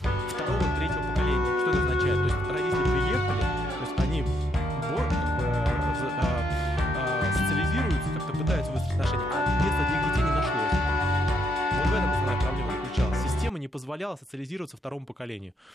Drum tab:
CC |x---------------|----------------|----------------|----------------|
HH |-xxx-xxxxxxx-xox|xxxx-xxxxxxx-xox|xxxx-xxxxxxx-xox|xxxx-xxxxxxx-xox|
SD |----o-------o---|---oo-------o---|----o-------o---|---oo-------o---|
BD |o---o---o---o---|o---o---o---o---|o---o---o---o---|o---o---o---o---|

CC |----------------|----------------|
HH |xxxx-xxxxxxx-xox|xxxx-xxxxxxx--ox|
SD |---oo-------o---|---oo-------o---|
BD |o---o---o---o---|o---o---o---o---|